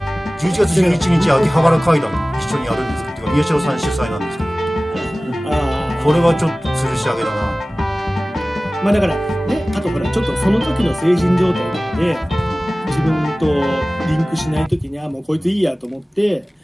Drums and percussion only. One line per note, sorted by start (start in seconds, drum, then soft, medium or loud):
0.06 closed hi-hat medium
0.06 low agogo medium
0.16 low conga medium
0.25 closed hi-hat medium
0.25 high conga medium
0.25 low agogo medium
0.35 low conga soft
0.44 snare medium
0.44 closed hi-hat medium
0.44 low conga medium
0.62 kick medium
0.62 closed hi-hat medium
0.62 high conga medium
0.73 low conga medium
0.83 closed hi-hat soft
0.83 low agogo medium
0.92 low conga soft
1.01 kick medium
1.01 closed hi-hat medium
1.01 high conga medium
1.01 low conga medium
1.01 low agogo medium
1.20 closed hi-hat soft
1.20 low conga soft
1.29 low conga medium
1.38 closed hi-hat soft
1.38 high conga medium
1.38 low agogo medium
1.47 low conga soft
1.56 snare medium
1.56 closed hi-hat medium
1.56 low conga medium
1.56 low agogo medium
1.76 closed hi-hat soft
1.76 high conga medium
1.85 low conga medium
1.95 snare soft
1.95 closed hi-hat soft
1.95 low conga soft
1.95 low agogo medium
2.13 kick medium
2.13 closed hi-hat medium
2.13 high conga medium
2.13 low conga medium
2.33 closed hi-hat soft
2.33 low agogo medium
2.41 low conga medium
2.50 closed hi-hat medium
2.50 high conga medium
2.50 low agogo medium
2.62 low conga soft
2.70 snare medium
2.70 closed hi-hat medium
2.70 low conga medium
2.89 kick medium
2.89 closed hi-hat medium
2.89 high conga medium
2.98 low conga medium
3.08 closed hi-hat soft
3.08 low agogo medium
3.17 low conga soft
3.27 kick medium
3.27 closed hi-hat medium
3.27 high conga medium
3.27 low conga medium
3.27 low agogo medium
3.45 closed hi-hat medium
3.45 low conga soft
3.55 low conga medium
3.64 closed hi-hat soft
3.64 high conga loud
3.64 low conga soft
3.64 low agogo medium
3.74 low conga soft
3.83 snare medium
3.83 closed hi-hat medium
3.83 low conga medium
3.83 low agogo medium
4.01 closed hi-hat soft
4.01 high conga medium
4.11 low conga medium
4.21 closed hi-hat soft
4.21 low agogo medium
4.39 kick medium
4.39 closed hi-hat medium
4.39 high conga medium
4.39 low conga medium
4.58 closed hi-hat soft
4.58 low agogo medium
4.67 low conga medium
4.76 kick medium
4.76 closed hi-hat soft
4.76 high conga medium
4.76 low agogo medium
4.94 snare medium
4.94 closed hi-hat medium
4.94 low conga medium
5.14 closed hi-hat soft
5.14 high conga medium
5.14 low conga soft
5.22 low conga medium
5.32 closed hi-hat soft
5.32 low conga soft
5.32 low agogo medium
5.51 kick medium
5.51 closed hi-hat medium
5.51 high conga medium
5.51 low conga medium
5.51 low agogo medium
5.70 closed hi-hat medium
5.70 low conga soft
5.80 low conga medium
5.89 closed hi-hat medium
5.89 high conga medium
5.89 low agogo medium
6.08 snare loud
6.08 closed hi-hat medium
6.08 low conga medium
6.08 low agogo medium
6.19 low conga soft
6.27 closed hi-hat medium
6.27 high conga medium
6.37 low conga medium
6.46 closed hi-hat medium
6.46 low conga soft
6.46 low agogo medium
6.65 kick medium
6.65 closed hi-hat medium
6.65 high conga loud
6.65 low conga loud
6.85 closed hi-hat medium
6.85 low agogo medium
6.93 low conga medium
7.04 closed hi-hat medium
7.04 low agogo medium
7.13 low conga soft
7.22 snare medium
7.22 closed hi-hat medium
7.22 low conga medium
7.42 kick medium
7.42 closed hi-hat soft
7.42 high conga medium
7.51 low conga medium
7.60 closed hi-hat soft
7.60 low agogo medium
7.70 low conga soft
7.78 kick medium
7.78 closed hi-hat medium
7.78 high conga medium
7.78 low conga loud
7.78 low agogo medium
7.97 closed hi-hat soft
7.97 low conga soft
8.07 low conga medium
8.16 closed hi-hat soft
8.16 high conga loud
8.16 low agogo medium
8.26 low conga soft
8.35 snare medium
8.35 closed hi-hat medium
8.35 low conga medium
8.35 low agogo medium
8.46 low conga soft
8.55 closed hi-hat soft
8.55 high conga medium
8.65 low conga medium
8.72 closed hi-hat medium
8.72 low agogo medium
8.92 kick medium
8.92 closed hi-hat medium
8.92 high conga loud
8.92 low conga loud
9.10 closed hi-hat soft
9.10 low agogo medium
9.29 closed hi-hat medium
9.29 high conga medium
9.29 low agogo medium
9.39 low conga soft
9.48 snare medium
9.48 closed hi-hat medium
9.48 low conga medium
9.67 kick medium
9.67 closed hi-hat medium
9.67 high conga loud
9.77 low conga medium
9.87 closed hi-hat soft
9.87 low agogo medium
9.96 low conga soft
10.04 kick medium
10.04 closed hi-hat medium
10.04 high conga loud
10.04 low conga medium
10.04 low agogo medium
10.25 closed hi-hat medium
10.32 low conga medium
10.42 closed hi-hat medium
10.42 high conga loud
10.42 low agogo medium
10.61 snare loud
10.61 closed hi-hat medium
10.61 low conga medium
10.61 low agogo medium
10.80 closed hi-hat soft
10.80 high conga medium
10.90 low conga medium
10.98 closed hi-hat medium
10.98 low conga soft
10.98 low agogo medium
11.18 kick medium
11.18 closed hi-hat medium
11.18 high conga medium
11.18 low conga loud
11.37 closed hi-hat soft
11.37 low agogo medium
11.46 low conga medium
11.55 closed hi-hat medium
11.55 high conga loud
11.55 low agogo medium
11.63 low conga soft
11.73 snare medium
11.73 closed hi-hat medium
11.73 low conga medium
11.93 kick medium
11.93 closed hi-hat medium
11.93 high conga medium
12.02 low conga medium
12.12 closed hi-hat soft
12.12 low agogo medium
12.22 low conga soft
12.31 kick medium
12.31 closed hi-hat medium
12.31 high conga medium
12.31 low conga medium
12.31 low agogo medium
12.50 closed hi-hat medium
12.68 closed hi-hat medium
12.68 high conga loud
12.68 low agogo medium
12.78 low conga soft
12.87 snare medium
12.87 closed hi-hat medium
12.87 low conga loud
12.87 low agogo medium
12.96 low conga soft
13.05 closed hi-hat medium
13.05 high conga medium
13.15 low conga medium
13.24 closed hi-hat medium
13.24 low agogo medium
13.43 kick medium
13.43 closed hi-hat medium
13.43 high conga loud
13.43 low conga loud
13.62 closed hi-hat medium
13.62 low agogo medium
13.71 low conga medium
13.81 kick medium
13.81 closed hi-hat medium
13.81 high conga medium
13.81 low agogo medium
13.99 snare medium
13.99 closed hi-hat medium
13.99 high conga medium
14.18 closed hi-hat soft
14.18 low conga medium
14.36 closed hi-hat soft
14.36 low conga medium
14.36 low agogo medium
14.56 kick medium
14.56 closed hi-hat medium
14.56 high conga medium
14.56 low agogo medium